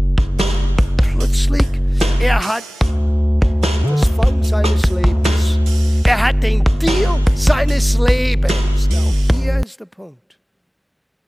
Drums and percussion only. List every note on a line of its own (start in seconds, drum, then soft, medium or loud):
0.18 kick medium
0.38 snare loud
0.38 closed hi-hat medium
0.78 kick medium
0.78 closed hi-hat medium
0.99 kick loud
1.20 closed hi-hat medium
1.59 kick loud
1.59 closed hi-hat medium
2.00 snare loud
2.00 closed hi-hat medium
2.42 open hi-hat medium
2.81 kick loud
2.81 closed hi-hat medium
3.42 kick medium
3.62 snare loud
3.62 closed hi-hat medium
4.02 kick medium
4.02 closed hi-hat medium
4.23 kick loud
4.44 closed hi-hat medium
4.64 cross-stick medium
4.83 kick loud
4.83 closed hi-hat medium
5.04 kick loud
5.24 snare loud
5.24 closed hi-hat medium
5.66 open hi-hat medium
6.05 kick loud
6.05 closed hi-hat medium
6.66 kick medium
6.86 snare loud
6.86 closed hi-hat medium
7.26 kick medium
7.26 closed hi-hat medium
7.47 kick loud
7.68 closed hi-hat medium
8.08 kick medium
8.08 closed hi-hat medium
8.48 snare loud
8.48 closed hi-hat medium
8.90 open hi-hat medium
9.30 kick loud
9.30 closed hi-hat medium